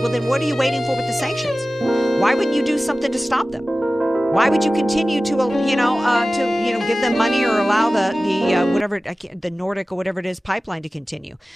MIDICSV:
0, 0, Header, 1, 3, 480
1, 0, Start_track
1, 0, Tempo, 659341
1, 1337, Time_signature, 4, 2, 24, 8
1, 6409, End_track
2, 0, Start_track
2, 0, Title_t, "Fiddle"
2, 0, Program_c, 0, 110
2, 0, Note_on_c, 0, 75, 88
2, 144, Note_off_c, 0, 75, 0
2, 148, Note_on_c, 0, 75, 87
2, 384, Note_on_c, 0, 77, 93
2, 395, Note_off_c, 0, 75, 0
2, 865, Note_on_c, 0, 75, 91
2, 876, Note_off_c, 0, 77, 0
2, 1108, Note_on_c, 0, 72, 84
2, 1119, Note_off_c, 0, 75, 0
2, 2303, Note_off_c, 0, 72, 0
2, 4003, Note_on_c, 0, 61, 80
2, 4242, Note_on_c, 0, 63, 88
2, 4253, Note_off_c, 0, 61, 0
2, 4476, Note_on_c, 0, 65, 94
2, 4487, Note_off_c, 0, 63, 0
2, 4955, Note_on_c, 0, 68, 86
2, 4966, Note_off_c, 0, 65, 0
2, 5186, Note_off_c, 0, 68, 0
2, 5192, Note_on_c, 0, 67, 100
2, 5636, Note_off_c, 0, 67, 0
2, 5665, Note_on_c, 0, 63, 80
2, 5885, Note_off_c, 0, 63, 0
2, 5905, Note_on_c, 0, 63, 83
2, 6144, Note_on_c, 0, 61, 80
2, 6155, Note_off_c, 0, 63, 0
2, 6409, Note_off_c, 0, 61, 0
2, 6409, End_track
3, 0, Start_track
3, 0, Title_t, "Tine electric piano"
3, 0, Program_c, 1, 4
3, 0, Control_c, 1, 64, 127
3, 0, Note_on_c, 1, 47, 62
3, 0, Note_on_c, 1, 63, 57
3, 0, Note_on_c, 1, 66, 60
3, 0, Note_on_c, 1, 68, 57
3, 0, Note_on_c, 1, 70, 65
3, 1300, Note_off_c, 1, 47, 0
3, 1307, Note_off_c, 1, 63, 0
3, 1313, Note_off_c, 1, 66, 0
3, 1317, Note_on_c, 1, 58, 61
3, 1320, Note_off_c, 1, 68, 0
3, 1327, Note_off_c, 1, 70, 0
3, 1330, Note_on_c, 1, 60, 57
3, 1344, Note_on_c, 1, 64, 54
3, 1347, Control_c, 1, 64, 0
3, 1357, Note_on_c, 1, 67, 55
3, 1370, Note_on_c, 1, 70, 73
3, 1495, Control_c, 1, 64, 127
3, 2517, Note_off_c, 1, 64, 0
3, 2523, Note_off_c, 1, 67, 0
3, 2530, Note_off_c, 1, 70, 0
3, 2676, Note_on_c, 1, 72, 61
3, 2680, Note_on_c, 1, 64, 50
3, 2775, Note_off_c, 1, 72, 0
3, 2777, Note_off_c, 1, 64, 0
3, 2782, Note_on_c, 1, 70, 65
3, 2906, Note_off_c, 1, 70, 0
3, 2914, Note_on_c, 1, 72, 67
3, 2919, Note_on_c, 1, 64, 61
3, 3014, Note_off_c, 1, 72, 0
3, 3017, Note_off_c, 1, 64, 0
3, 3021, Note_on_c, 1, 76, 65
3, 3025, Note_on_c, 1, 67, 51
3, 3145, Note_off_c, 1, 76, 0
3, 3147, Note_off_c, 1, 67, 0
3, 3156, Note_on_c, 1, 79, 59
3, 3163, Note_on_c, 1, 70, 50
3, 3218, Note_off_c, 1, 58, 0
3, 3225, Note_off_c, 1, 60, 0
3, 3238, Note_on_c, 1, 56, 74
3, 3255, Note_on_c, 1, 72, 65
3, 3266, Note_on_c, 1, 63, 66
3, 3267, Control_c, 1, 64, 0
3, 3280, Note_on_c, 1, 65, 65
3, 3284, Note_off_c, 1, 79, 0
3, 3293, Note_on_c, 1, 79, 79
3, 3376, Control_c, 1, 64, 127
3, 3384, Note_off_c, 1, 70, 0
3, 5139, Note_off_c, 1, 56, 0
3, 5147, Note_off_c, 1, 72, 0
3, 5153, Note_off_c, 1, 63, 0
3, 5159, Note_off_c, 1, 65, 0
3, 5160, Note_on_c, 1, 58, 63
3, 5166, Note_off_c, 1, 79, 0
3, 5175, Note_on_c, 1, 60, 56
3, 5186, Control_c, 1, 64, 0
3, 5187, Note_on_c, 1, 74, 60
3, 5202, Note_on_c, 1, 63, 56
3, 5215, Note_on_c, 1, 67, 65
3, 5312, Control_c, 1, 64, 127
3, 6110, Note_off_c, 1, 58, 0
3, 6117, Note_off_c, 1, 60, 0
3, 6122, Note_on_c, 1, 58, 61
3, 6123, Note_off_c, 1, 74, 0
3, 6131, Note_off_c, 1, 63, 0
3, 6134, Note_on_c, 1, 72, 58
3, 6137, Note_off_c, 1, 67, 0
3, 6147, Control_c, 1, 64, 0
3, 6149, Note_on_c, 1, 61, 56
3, 6162, Note_on_c, 1, 65, 58
3, 6176, Note_on_c, 1, 68, 71
3, 6273, Control_c, 1, 64, 127
3, 6409, Note_off_c, 1, 58, 0
3, 6409, Note_off_c, 1, 61, 0
3, 6409, Note_off_c, 1, 65, 0
3, 6409, Note_off_c, 1, 68, 0
3, 6409, Note_off_c, 1, 72, 0
3, 6409, End_track
0, 0, End_of_file